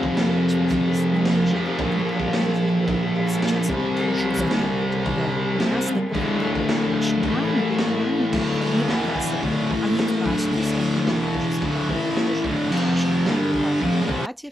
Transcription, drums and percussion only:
0.03 kick medium
0.17 snare loud
0.17 crash medium
0.71 kick loud
0.71 crash medium
1.25 snare loud
1.25 crash medium
1.79 kick loud
1.79 crash medium
2.20 kick medium
2.33 snare loud
2.33 crash medium
2.88 kick loud
2.88 crash medium
3.42 snare loud
3.42 crash medium
3.69 kick loud
3.96 crash medium
4.37 kick medium
4.51 snare loud
4.51 crash medium
5.06 kick loud
5.06 crash medium
5.60 snare loud
5.60 crash medium
6.14 kick loud
6.14 crash medium
6.55 kick medium
6.68 snare loud
6.68 crash medium
7.23 kick loud
7.23 crash medium
7.78 snare loud
7.78 crash medium
8.33 kick loud
8.33 crash loud
8.61 open hi-hat medium
8.88 snare loud
8.88 open hi-hat medium
9.15 kick medium
9.15 open hi-hat medium
9.43 kick medium
9.43 open hi-hat medium
9.71 kick medium
9.71 open hi-hat medium
9.99 snare loud
9.99 open hi-hat medium
10.26 kick loud
10.26 open hi-hat medium
10.54 open hi-hat medium
10.80 open hi-hat medium
10.94 snare soft
11.07 snare loud
11.07 open hi-hat medium
11.34 kick medium
11.34 open hi-hat medium
11.62 kick medium
11.62 open hi-hat medium
11.89 kick medium
11.89 open hi-hat medium
12.17 snare loud
12.17 open hi-hat medium
12.44 kick loud
12.44 open hi-hat medium
12.72 crash loud
12.98 open hi-hat medium
13.26 snare loud
13.26 open hi-hat medium
13.54 kick medium
13.54 open hi-hat medium
13.82 kick medium
13.82 open hi-hat medium
14.09 kick medium
14.09 open hi-hat medium
14.23 snare soft

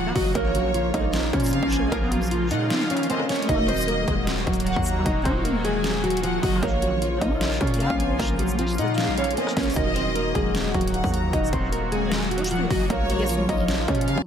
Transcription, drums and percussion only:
0.16 kick medium
0.16 open hi-hat medium
0.35 kick loud
0.35 closed hi-hat medium
0.55 closed hi-hat medium
0.74 closed hi-hat medium
0.94 kick medium
0.94 closed hi-hat medium
1.14 snare loud
1.14 closed hi-hat medium
1.33 kick loud
1.33 closed hi-hat medium
1.40 closed hi-hat medium
1.46 closed hi-hat medium
1.53 closed hi-hat medium
1.63 kick medium
1.72 closed hi-hat medium
1.92 kick loud
1.92 closed hi-hat medium
2.12 closed hi-hat medium
2.31 closed hi-hat medium
2.51 closed hi-hat medium
2.70 snare loud
2.70 closed hi-hat medium
2.90 closed hi-hat medium
2.97 closed hi-hat medium
3.03 closed hi-hat medium
3.10 closed hi-hat medium
3.20 cross-stick loud
3.29 snare medium
3.29 closed hi-hat medium
3.29 open hi-hat medium
3.36 closed hi-hat medium
3.42 closed hi-hat medium
3.49 kick loud
3.49 closed hi-hat medium
3.69 closed hi-hat medium
3.88 closed hi-hat medium
4.08 kick medium
4.08 closed hi-hat medium
4.27 snare loud
4.27 closed hi-hat medium
4.47 kick loud
4.47 closed hi-hat soft
4.53 closed hi-hat medium
4.60 closed hi-hat medium
4.67 closed hi-hat medium
4.76 kick medium
4.86 closed hi-hat medium
5.06 kick loud
5.06 closed hi-hat medium
5.25 kick loud
5.25 closed hi-hat medium
5.45 closed hi-hat medium
5.65 closed hi-hat medium
5.84 snare loud
5.84 closed hi-hat medium
6.04 closed hi-hat medium
6.10 closed hi-hat medium
6.17 closed hi-hat medium
6.23 closed hi-hat medium
6.43 kick medium
6.43 open hi-hat medium
6.63 kick loud
6.63 closed hi-hat medium
6.82 closed hi-hat medium
7.02 closed hi-hat medium
7.21 kick medium
7.21 closed hi-hat medium
7.41 snare loud
7.41 closed hi-hat medium
7.61 kick loud
7.61 closed hi-hat medium
7.67 closed hi-hat medium
7.74 closed hi-hat medium
7.80 closed hi-hat medium
7.90 kick medium
8.00 closed hi-hat medium
8.20 kick loud
8.20 closed hi-hat medium
8.39 closed hi-hat medium
8.59 closed hi-hat medium
8.78 closed hi-hat medium
8.98 snare loud
8.98 closed hi-hat medium
9.18 closed hi-hat medium
9.24 closed hi-hat medium
9.31 closed hi-hat medium
9.37 closed hi-hat medium
9.47 cross-stick loud
9.57 kick medium
9.57 snare loud
9.57 closed hi-hat medium
9.57 open hi-hat medium
9.63 closed hi-hat medium
9.70 closed hi-hat medium
9.76 kick loud
9.76 closed hi-hat medium
9.96 closed hi-hat medium
10.16 closed hi-hat medium
10.35 kick medium
10.35 closed hi-hat medium
10.55 snare loud
10.55 closed hi-hat medium
10.74 kick medium
10.74 closed hi-hat soft
10.81 closed hi-hat medium
10.87 closed hi-hat medium
10.94 closed hi-hat medium
11.04 kick medium
11.14 closed hi-hat medium
11.33 kick loud
11.33 closed hi-hat medium
11.53 kick loud
11.53 closed hi-hat medium
11.72 closed hi-hat medium
11.92 closed hi-hat medium
12.12 snare loud
12.12 closed hi-hat medium
12.31 closed hi-hat medium
12.38 closed hi-hat medium
12.44 closed hi-hat medium
12.51 closed hi-hat medium
12.70 kick medium
12.70 open hi-hat medium
12.90 kick loud
12.90 closed hi-hat medium
13.10 closed hi-hat medium
13.29 closed hi-hat medium
13.49 kick medium
13.49 closed hi-hat medium
13.68 snare loud
13.68 closed hi-hat medium
13.88 kick loud
13.88 closed hi-hat medium
13.95 closed hi-hat medium
14.01 closed hi-hat medium
14.08 closed hi-hat medium
14.18 kick medium

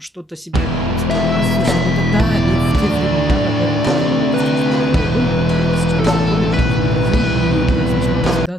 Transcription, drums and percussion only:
0.56 kick loud
0.56 crash medium
1.11 snare soft
1.11 crash medium
1.65 snare loud
1.65 crash medium
2.20 kick medium
2.20 crash medium
2.75 kick medium
2.75 crash medium
3.30 kick medium
3.30 crash medium
3.84 snare loud
3.84 crash medium
4.40 crash medium
4.70 snare soft
4.94 kick loud
4.94 crash medium
5.49 crash medium
6.04 snare loud
6.04 crash medium
6.59 kick medium
6.59 crash medium
7.14 kick medium
7.14 crash medium
7.68 kick medium
7.68 crash medium
8.24 snare loud
8.24 crash medium

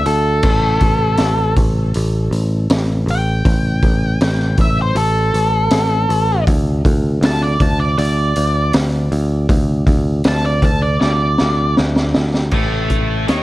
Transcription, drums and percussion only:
0.06 open hi-hat medium
0.43 kick loud
0.43 crash medium
0.81 kick medium
0.81 open hi-hat medium
1.17 snare loud
1.17 open hi-hat medium
1.56 kick medium
1.56 open hi-hat medium
1.94 open hi-hat medium
2.32 open hi-hat medium
2.70 snare loud
2.70 open hi-hat medium
3.08 open hi-hat medium
3.45 kick loud
3.45 open hi-hat medium
3.82 kick medium
3.82 open hi-hat medium
4.21 snare loud
4.21 open hi-hat medium
4.40 snare soft
4.57 kick loud
4.57 open hi-hat medium
4.96 open hi-hat medium
5.34 open hi-hat medium
5.71 snare loud
5.71 open hi-hat medium
6.10 open hi-hat medium
6.47 kick loud
6.47 open hi-hat medium
6.85 kick medium
6.85 open hi-hat medium
7.23 snare loud
7.23 open hi-hat medium
7.60 kick medium
7.60 open hi-hat medium
7.98 open hi-hat medium
8.36 open hi-hat medium
8.73 snare loud
8.73 open hi-hat medium
9.12 open hi-hat medium
9.49 kick loud
9.49 open hi-hat medium
9.87 kick medium
9.87 open hi-hat medium
10.24 snare loud
10.24 open hi-hat medium
10.62 kick medium
10.62 open hi-hat medium
11.01 snare medium
11.38 snare medium
11.77 snare medium
11.96 snare medium
12.14 snare loud
12.34 snare medium
12.51 kick medium
12.51 crash medium
12.90 kick medium
12.90 closed hi-hat medium
13.28 snare loud
13.28 closed hi-hat medium

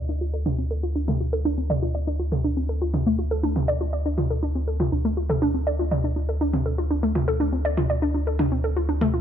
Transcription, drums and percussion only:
0.46 mid tom medium
1.08 mid tom medium
1.70 mid tom medium
2.32 mid tom medium
2.94 mid tom medium
3.56 mid tom medium
4.18 mid tom medium
4.80 mid tom medium
5.29 mid tom medium
5.91 mid tom medium
6.53 mid tom medium
7.15 mid tom medium
7.77 mid tom medium
8.39 mid tom medium
9.01 mid tom medium

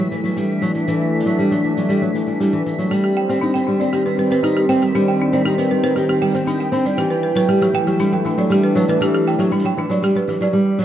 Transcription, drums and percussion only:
0.11 closed hi-hat soft
0.25 closed hi-hat soft
0.37 closed hi-hat medium
0.37 shaker medium
0.50 shaker soft
0.63 closed hi-hat medium
0.74 closed hi-hat soft
0.74 shaker medium
0.88 closed hi-hat medium
0.88 shaker medium
1.01 shaker soft
1.20 closed hi-hat soft
1.26 closed hi-hat soft
1.26 shaker medium
1.40 shaker medium
1.52 closed hi-hat medium
1.52 shaker soft
1.77 closed hi-hat medium
1.89 closed hi-hat medium
1.89 shaker medium
2.03 shaker soft
2.15 closed hi-hat soft
2.28 shaker medium
2.41 closed hi-hat medium
2.41 shaker medium
2.53 shaker soft
2.66 closed hi-hat soft
2.79 closed hi-hat soft
2.79 shaker medium
2.92 closed hi-hat medium
2.92 shaker medium
3.05 shaker soft
3.30 closed hi-hat soft
3.30 shaker medium
3.43 shaker medium
3.55 closed hi-hat medium
3.55 shaker soft
3.81 closed hi-hat soft
3.81 shaker medium
3.93 closed hi-hat medium
3.93 shaker medium
4.06 shaker soft
4.19 closed hi-hat soft
4.31 closed hi-hat soft
4.31 shaker medium
4.44 closed hi-hat medium
4.44 shaker medium
4.57 shaker soft
4.69 closed hi-hat medium
4.81 closed hi-hat soft
4.81 shaker medium
4.95 closed hi-hat medium
4.95 shaker medium
5.08 shaker soft
5.33 closed hi-hat soft
5.33 shaker medium
5.46 shaker soft
5.58 closed hi-hat medium
5.58 shaker soft
5.84 closed hi-hat soft
5.84 shaker medium
5.96 closed hi-hat medium
5.96 shaker medium
6.09 shaker soft
6.21 closed hi-hat soft
6.25 closed hi-hat soft
6.28 closed hi-hat soft
6.31 closed hi-hat soft
6.34 closed hi-hat medium
6.34 shaker medium
6.47 closed hi-hat medium
6.47 shaker medium
6.61 shaker soft
6.72 closed hi-hat medium
6.85 closed hi-hat soft
6.85 shaker medium
6.98 closed hi-hat medium
6.98 shaker medium
7.11 shaker soft
7.35 closed hi-hat soft
7.35 shaker medium
7.48 shaker medium
7.61 closed hi-hat medium
7.61 shaker soft
7.87 closed hi-hat medium
7.87 shaker medium
7.99 closed hi-hat medium
7.99 shaker medium
8.13 shaker soft
8.25 closed hi-hat soft
8.38 closed hi-hat medium
8.38 shaker medium
8.51 closed hi-hat medium
8.51 shaker medium
8.64 shaker soft
8.76 closed hi-hat medium
8.88 closed hi-hat soft
8.88 shaker medium
9.01 closed hi-hat medium
9.01 shaker medium
9.14 shaker soft
9.27 closed hi-hat soft
9.39 closed hi-hat soft
9.39 shaker medium
9.53 shaker medium
9.59 closed hi-hat medium
9.66 shaker soft
9.91 closed hi-hat medium
9.91 shaker medium
10.03 closed hi-hat medium
10.03 shaker medium
10.17 shaker soft
10.28 closed hi-hat soft
10.41 closed hi-hat medium
10.80 closed hi-hat soft

